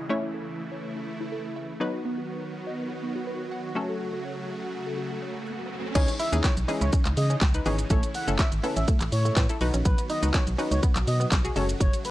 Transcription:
Already playing: C#3 E3, downlifter
0.09 A3 C#4 E4 C#5
0.23 E4
0.34 A4
0.72 C#5
0.96 E4
1.08 A3
1.21 E4
1.32 A4
1.56 E5
1.80 D#3 F#3 B3 D#4 F#4 B4
1.94 F#4
2.05 B3
2.18 F#4
2.29 B4
2.67 D#5
2.91 F#4
3.03 B3
3.16 F#4
3.27 B4
3.51 F#5
3.75 C#3 F#3 A3 C#4 A4
3.89 A4
4.00 F#4, riser
4.13 A4
4.25 C#5
4.62 F#5
4.86 A4
4.98 F#4
5.11 A4
5.22 C#5
5.47 F#6
5.84 A4
5.95 C#2 C#3 E3 G#3 C#4 D#4 G#4 C#5, kick, closed hi-hat, crash, shaker
6.08 muted clean electric guitar stroke, closed hi-hat, shaker
6.19 E4 E5, open hi-hat, shaker
6.32 D#2 E3 G#3 C#4 D#4 G#4, closed hi-hat, shaker
6.44 C#5, muted clean electric guitar stroke, kick, snare, clap, closed hi-hat, shaker
6.57 B1, closed hi-hat, shaker
6.68 E3 G#3 C#4 D#4 G#4, open hi-hat, shaker
6.81 C#2 E4 C#5, closed hi-hat, shaker
6.93 C#4, kick, closed hi-hat, shaker
7.05 C#2, muted clean electric guitar stroke, clap, closed hi-hat, shaker
7.17 C#3 D#5, open hi-hat, shaker
7.30 C#4, closed hi-hat, shaker
7.41 C#2, kick, snare, clap, closed hi-hat, shaker
7.54 D#4 B4, closed hi-hat, shaker
7.66 G#1 E3 G#3 B3 C#4 D#4 G#4 C#5, open hi-hat, shaker
7.79 closed hi-hat, shaker
7.90 A1 A3 C#4 E4 A4 C#5, kick, closed hi-hat, shaker
8.03 closed hi-hat, shaker
8.14 F#5, muted clean electric guitar stroke, open hi-hat, shaker
8.27 F#1 A3 C#4 E4 A4, closed hi-hat, shaker
8.39 E5, kick, snare, clap, closed hi-hat, shaker
8.52 G#1, closed hi-hat, shaker
8.63 B3 C#4 E4 A4, open hi-hat, shaker
8.76 A1 C#4 E5, closed hi-hat, shaker
8.88 A3, kick, closed hi-hat, shaker
9.01 A1, muted clean electric guitar stroke, clap, closed hi-hat, shaker
9.12 A2 C#5, open hi-hat, shaker
9.25 A3, closed hi-hat, shaker
9.37 A2 B3, kick, snare, clap, closed hi-hat, shaker
9.49 E4 A4, closed hi-hat, shaker
9.61 B1 D#3 F#3 B3 D#4 F#4 B4, muted clean electric guitar stroke, open hi-hat, shaker
9.74 A#1 C#4, closed hi-hat, shaker
9.85 B1 B3 B4, kick, closed hi-hat, shaker
9.98 muted clean electric guitar stroke, closed hi-hat, shaker
10.10 D#4 D#5, open hi-hat, shaker
10.23 C#2 D#4 F#4 B4, closed hi-hat, shaker
10.34 C#5, muted clean electric guitar stroke, kick, snare, clap, closed hi-hat, shaker
10.47 B1, closed hi-hat, shaker
10.58 C#4 D#4 F#4 B4, open hi-hat, shaker
10.71 C#2 D#4 C#5, closed hi-hat, shaker
10.83 B3, kick, closed hi-hat, shaker
10.96 B1, muted clean electric guitar stroke, clap, closed hi-hat, shaker
11.07 B2 D#5, open hi-hat, shaker
11.20 B3, closed hi-hat, shaker
11.32 B1, kick, snare, clap, closed hi-hat, shaker
11.45 F#4 G#4, closed hi-hat, shaker
11.56 F#1 C#3 G#3 A3 C#4 F#4 A4 C#5, open hi-hat, shaker
11.69 closed hi-hat, shaker
11.80 F#1 F#3 C#5, kick, closed hi-hat, shaker
11.94 closed hi-hat, shaker
12.05 B4, muted clean electric guitar stroke, open hi-hat, shaker

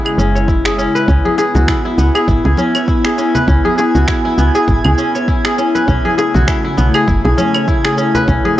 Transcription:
Already playing: C#3 G#3 B3 C#4 E4 F#4
0.05 G#4, claves
0.18 F#1 C#4, shaker
0.35 C#5, shaker
0.48 E4, kick, shaker
0.65 G#4, finger snap
0.78 C#4, shaker
0.95 B4, shaker
1.08 C#2 B3 C#4 G#5, kick, shaker
1.25 G#4, high conga
1.38 G#4, high bongo, shaker
1.55 C#2 F#4, high conga, low conga, shaker
1.68 E4, finger snap, kick, shaker
1.85 E4, high conga
1.98 C#2 B3, shaker
2.15 G#4, claves, shaker
2.28 G#1 E4, kick, shaker
2.45 C#2 G#4, high bongo
2.57 C#4, high conga, shaker
2.75 C#5, claves, shaker
2.88 E4, kick, shaker
3.05 G#4, finger snap, high bongo
3.18 C#4, high bongo, shaker
3.35 B4, low conga, shaker
3.48 C#2 C#4, kick, shaker
3.65 G#4, high conga
3.78 G#4, high bongo, shaker
3.95 C#2 F#4, shaker
4.08 E4, finger snap, kick, shaker
4.25 E4, high conga
4.38 C#2 B3, shaker
4.55 G#4, shaker
4.68 G#1 E4, kick, shaker
4.84 C#2 G#4, low conga, claves
4.98 C#4, shaker
5.15 C#5, shaker
5.28 E4, kick, shaker
5.45 G#4, finger snap
5.58 C#4, shaker
5.75 B4, high bongo, high conga, shaker
5.88 B1 C#3 A3 C#4, kick, shaker
6.05 G#4, high conga
6.18 G#4, high bongo, shaker
6.34 B1 F#4, high conga, low conga, shaker
6.48 E4, finger snap, kick, shaker
6.64 E4, high conga
6.77 B1 B3, shaker
6.94 G#4, claves, shaker
7.07 F#1 E4, kick, shaker
7.25 B1 G#4, high bongo
7.38 C#4, high conga, shaker
7.54 C#5, claves, shaker
7.68 E4, kick, shaker
7.85 G#4, finger snap, high bongo
7.98 C#4, high bongo, shaker
8.15 B4, low conga, shaker
8.28 B1 C#4, kick, shaker
8.45 G#4, high conga

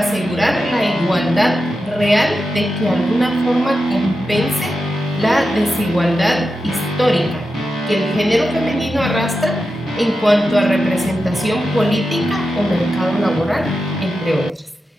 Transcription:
Already playing: G2 D3 G3
0.24 E2 B2
0.53 D3 A3 D4
1.12 E2 B2 E3
1.71 E2 B2
1.99 G2 D3 G3
2.28 G2 D3 G3
2.85 E2 B2 E3
3.44 E2 B2 E3
4.02 E2 B2
4.31 G2 D3 G3
4.60 G2 D3 G3
5.20 E2 B2 E3
5.79 E2 B2 E3
6.38 E2 B2
6.67 G2 D3 G3
7.26 E2 B2
7.54 D3 A3 D4
8.13 E2 B2 E3
8.72 E2 B2
9.00 G2 D3 G3
9.60 E2 B2
9.87 D3 A3 D4
10.45 E2 B2 E3
11.04 E2 B2
11.32 G2 D3 G3
11.61 G2 D3 G3
12.20 E2 B2 E3
12.77 E2 B2 E3
13.36 E2 B2
13.63 G2 D3 G3
13.92 G2 D3 G3

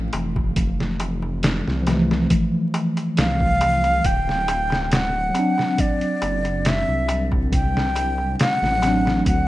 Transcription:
Already playing: E3 F3 A3
0.13 F1, closed hi-hat, darbuka tek
0.36 kick, darbuka tek
0.56 kick, closed hi-hat, darbuka tek
0.80 snare
1.00 closed hi-hat, darbuka tek
1.22 darbuka tek
1.43 snare, closed hi-hat, darbuka tek
1.67 C2, snare
1.82 F3
1.86 A3, snare, closed hi-hat, darbuka tek
1.91 E3
2.11 snare, darbuka tek
2.30 kick, closed hi-hat, darbuka tek
2.74 closed hi-hat, darbuka tek
2.97 closed hi-hat, darbuka tek
3.17 C2 F5, snare, closed hi-hat, darbuka tek
3.40 kick
3.61 closed hi-hat, darbuka tek
3.84 closed hi-hat, darbuka tek
4.04 D1 G5, kick, closed hi-hat, darbuka tek
4.29 snare
4.48 closed hi-hat, darbuka tek
4.70 snare, darbuka tek
4.91 F#5, snare, closed hi-hat, darbuka tek
5.30 F#3
5.35 C4, closed hi-hat, darbuka tek
5.39 D4
5.58 snare, darbuka tek
5.78 D5, kick, closed hi-hat, darbuka tek
6.01 closed hi-hat
6.22 F#1, closed hi-hat, darbuka tek
6.45 closed hi-hat, darbuka tek
6.65 E5, snare, closed hi-hat, darbuka tek
6.89 C2
7.09 closed hi-hat, darbuka tek
7.32 kick, darbuka tek
7.52 G5, kick, closed hi-hat, darbuka tek
7.77 snare
7.95 closed hi-hat, darbuka tek
8.18 darbuka tek
8.39 F#5, snare, closed hi-hat, darbuka tek
8.62 A1, snare
8.78 F#3
8.82 C4, snare, closed hi-hat, darbuka tek
8.87 D4
9.05 snare, darbuka tek
9.25 D2 F#5, kick, closed hi-hat, darbuka tek

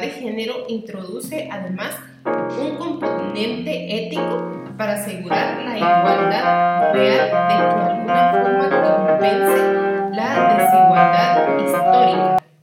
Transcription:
1.24 F1
2.25 F3 A#3 D#4 G#4 C#5
2.38 C2
3.02 F3 A#3 D#4 G#4 C#5
3.52 F2
4.15 F3 A#3 D#4 G#4 C#5
4.54 C3
4.66 C2
5.30 A#3 D#4 G#4 C#5 G5
5.80 F2 F3 F5
6.05 F3 G3 A#3 D#4 G#4 C5 G5
6.18 G3
6.22 G5
6.41 F3
6.45 F5
6.80 D#3 D#5
6.93 C2 C3 C5
7.18 D#3 D#5
7.32 F3 F5
7.57 F3 A#3 D#4 G#4 C5
7.82 F2
7.95 D#2
8.07 F2 F3 F5
8.32 G3 G5
8.44 G3 G5
8.70 C#3 F3 A#3 D#4 G#4 C5 C#5
8.82 D#3 D#5
9.08 C3 D#3 D#5
9.19 F2 G3 G5
9.47 F3 A#3 D#4 G4 C5
10.22 A#2
10.33 D#2 F3 F#3 C4 F4 A#4 D#5 F5
10.58 F#3 F#5
10.71 F#3 F#5
10.96 F3 F5
11.34 D#3 F3 A#3 D#4 G#4 A#4 D#5, muted upright bass stroke
11.46 D#2 C#3
11.51 C#5
11.73 F3 F5
11.85 F#3 F#5
12.12 F3 A#3 D#4 G#4 C#5

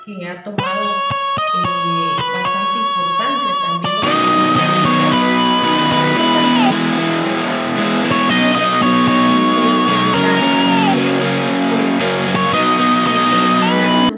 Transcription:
0.59 C#5
1.11 C#5
1.38 D#5
1.65 C#5
2.18 B4
2.45 C#5
3.85 D5
4.03 B2 D#3 F#3 B3 D#4 D#5
4.30 F#3 B3 D#4
4.56 D#3 F#3 B3 D#4 D#5
4.83 F#3 B3 D#4 C#5
5.12 B4
5.62 B2 D#3 F#3 B3 D#4
5.90 F#3 B3 D#4 B4
6.16 E3 G#3 B3 E4
6.43 G#3 B3 E4
6.69 E3 G#3 B3 E4
6.96 G#3 B3 E4
7.76 E3 G#3 B3 E4
8.03 G#3 B3 E4
8.11 C#5
8.29 B2 F#3 B3 D#4 D#5
8.55 B3 D#4 D#5
8.59 F#3
8.82 B2 F#3 B3 D#4 C#5
9.08 F#3 B3 D#4 C#5
9.87 B2 F#3 B3 D#4
10.14 F#2 C#3 F#3 A#3 C#4 A#4
10.40 F#2 C#3 F#3 A#3 C#4
10.67 F#3 A#3 C#4
10.94 C#3 F#3 A#3 C#4
11.20 F#3 A#3 C#4
11.99 F#2 C#3 F#3 A#3 C#4
12.25 F#3 A#3 C#4
12.36 C#5
12.52 B2 F#3 B3 D#4 D#5
12.78 F#3 B3 D#4
13.04 B2 F#3 B3 D#4 D#5
13.31 F#3 B3 D#4
13.62 B4

